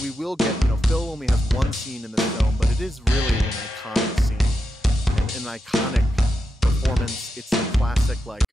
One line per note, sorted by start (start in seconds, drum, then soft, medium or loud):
0.39 snare loud
0.39 open hi-hat medium
0.62 kick medium
0.84 kick medium
0.84 open hi-hat medium
1.28 kick loud
1.28 open hi-hat medium
1.51 kick medium
1.62 kick medium
1.73 open hi-hat medium
2.17 snare loud
2.17 open hi-hat medium
2.40 kick medium
2.63 kick loud
2.63 open hi-hat medium
3.07 kick loud
3.07 crash medium
3.29 kick medium
3.40 kick medium
3.52 open hi-hat medium
3.96 snare medium
3.96 open hi-hat medium
4.18 kick medium
4.40 kick medium
4.40 open hi-hat medium
4.84 kick loud
4.84 open hi-hat medium
5.07 kick medium
5.18 kick medium
5.29 open hi-hat medium
5.73 snare loud
5.73 open hi-hat medium
5.96 kick medium
6.18 kick loud
6.18 open hi-hat medium
6.62 kick loud
6.62 open hi-hat medium
6.85 kick medium
6.97 kick medium
7.08 open hi-hat medium
7.52 snare loud
7.52 open hi-hat soft
7.74 kick medium
7.96 kick loud
7.96 open hi-hat medium
8.40 kick loud
8.40 open hi-hat medium